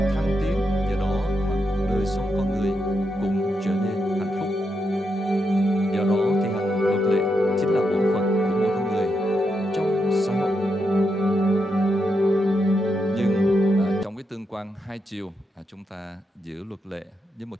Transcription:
Already playing: G1 G3 G4 B4 C#5 F#5
3.28 G3
3.93 A4
4.11 B4
4.35 D5
4.61 E5
5.20 B4
8.44 C#5
9.22 C#5
9.47 E5
9.96 C#5
10.81 G4
13.19 B4

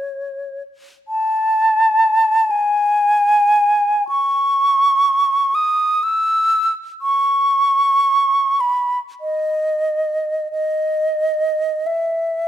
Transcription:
Already playing: C#5
1.08 A5
2.51 G#5
4.09 C#6
5.55 D#6
6.03 E6
7.02 C#6
8.60 B5
9.21 D#5
10.52 D#5
11.86 E5

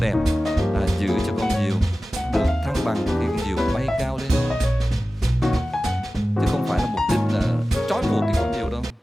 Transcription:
0.04 G#1
0.13 F1 D#3 A#3 C#4 D#4
0.25 D#2, kick, snare, hi-hat pedal
0.45 D#5, snare
0.56 G2 F3 A#3 C#4 G4 A#4, brush sweep, kick, snare
0.76 kick
0.87 F2, kick, snare, hi-hat pedal
1.07 F#3 A#3 E4 G#4, snare
1.18 F#2, brush sweep, kick, snare
1.37 muted upright bass stroke, snare
1.42 F#5
1.49 G#2, kick, snare, hi-hat pedal
1.54 C#5
1.69 snare
1.81 F2, brush sweep, kick, snare
1.92 snare
2.00 muted upright bass stroke, snare
2.13 C#2 F#5, kick, snare, hi-hat pedal
2.23 C2
2.32 G#1 F3 C4 D#4 G#4 E5, snare
2.43 D#2, brush sweep, kick, snare
2.48 F5
2.67 C5
2.74 F2 F3 C4 D#4 G4 G#4, kick, snare, hi-hat pedal
2.94 F4, snare
3.06 E2 E3 B3 D4 G4, brush sweep, kick, snare
3.27 G#4
3.37 D2, kick, snare, hi-hat pedal
3.41 A4
3.56 G3 B3 C#4 E4 B4, snare
3.67 A1 C#5, brush sweep, kick, snare
3.88 E5
3.98 C#2, hi-hat pedal
4.18 muted upright bass stroke, snare
4.29 B1 D#3 B3 C#4 G#4, brush sweep, kick, snare, crash
4.33 C#5
4.50 D#5
4.60 A#1 C#5, kick, snare, hi-hat pedal
4.80 snare
4.91 G#1, brush sweep, kick, snare
5.22 B1, kick, snare, hi-hat pedal
5.42 D#3 A#3 C#4 F#4, snare
5.53 D#2 F#5, brush sweep, kick, snare
5.74 G#5
5.84 F#2 F#5, kick, snare, hi-hat pedal
6.03 muted upright bass stroke, snare
6.15 G#2, brush sweep, kick, snare
6.36 E3 G#3 C4 F#4
6.46 C3, kick, snare, hi-hat pedal
6.66 snare
6.77 C#3 G#5, brush sweep, kick, snare
6.97 A#5
7.08 G#2 D#3 A#3 C#4 F4 G#5, kick, snare, hi-hat pedal
7.29 snare
7.40 A#2, brush sweep, kick, snare
7.71 F2 C#5, kick, snare, hi-hat pedal
7.75 C#4 G#4 A#4
7.82 snare
7.90 snare
8.02 G#2 D#3 G#3 B3 F#4, brush sweep, kick, snare
8.22 E4 E5
8.33 D#2 A#4 C#5, kick, snare, hi-hat pedal
8.37 F4 F5
8.52 muted upright bass stroke, snare
8.63 C#2
8.83 snare

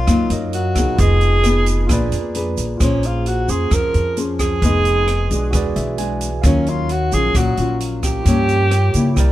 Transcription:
Already playing: F4 A#4 C#5 D#5
0.07 F#2 F#3 A#3 D#4 F4, kick, cross-stick, closed hi-hat, shaker
0.30 F#2 A#4 C#5 D#5 F5, closed hi-hat, shaker
0.53 F#4, closed hi-hat
0.75 B1 B3 D#4 G#4, kick, cross-stick, closed hi-hat, shaker
0.96 F1 F3 F4 G#4, kick, closed hi-hat, shaker
1.00 B4 D#5
1.21 closed hi-hat, shaker
1.44 B3 D#4 G#4, cross-stick, closed hi-hat, shaker
1.66 closed hi-hat, shaker
1.87 A#1 A#3 D4 F4 G#4 B4, kick, cross-stick, closed hi-hat, shaker
1.91 B4 D5
2.12 F2, closed hi-hat, shaker
2.35 D4 G#4 B4, closed hi-hat
2.57 A#1, closed hi-hat, shaker
2.77 A#1 A#3 C#4 F4 G#4, kick, cross-stick, closed hi-hat, shaker
2.82 C#4 C5
3.03 F4, closed hi-hat, shaker
3.26 F#4, closed hi-hat
3.48 F2 C#4 G#4 C5, closed hi-hat, shaker
3.71 F2 F3 A#4, kick, cross-stick, closed hi-hat, shaker
3.94 F2, closed hi-hat, shaker
4.17 C#4 G#4 C5, closed hi-hat, shaker
4.39 G#4, kick, cross-stick, closed hi-hat, shaker
4.62 F1 F3 B3 D#4 G#4 B4 D#5, kick, closed hi-hat, shaker
4.85 closed hi-hat, shaker
5.08 cross-stick, closed hi-hat
5.31 B1 G#3 D4 F#4, closed hi-hat, shaker
5.51 E1 E3 F#4 G#4, kick, cross-stick, closed hi-hat, shaker
5.55 B4 D5
5.76 B1 E5, closed hi-hat, shaker
5.98 G#3 D4 F#4 G#5, closed hi-hat
6.21 closed hi-hat, shaker
6.42 D#2 D#3 F#3 C#4 F4 A#4 F5, kick, cross-stick, closed hi-hat, shaker
6.46 C#4 C#5
6.67 F4, closed hi-hat, shaker
6.89 F#4, closed hi-hat
7.12 A#1 F#3 C#4 F4 G#4, closed hi-hat, shaker
7.35 A#1 A#2 F#4, kick, cross-stick, closed hi-hat, shaker
7.57 A#1 F#3 C#4 F4, closed hi-hat, shaker
7.80 closed hi-hat
8.03 G4, kick, cross-stick, closed hi-hat, shaker
8.23 G2 F3 F4 G4, kick, closed hi-hat, shaker
8.27 A#3 C#4 A#4 C#5
8.49 closed hi-hat, shaker
8.71 cross-stick, closed hi-hat
8.94 C#3 G3 A#3 E4, closed hi-hat, shaker
9.14 C2 C3 E4 G4, kick, cross-stick, closed hi-hat, shaker
9.18 A#4 D5

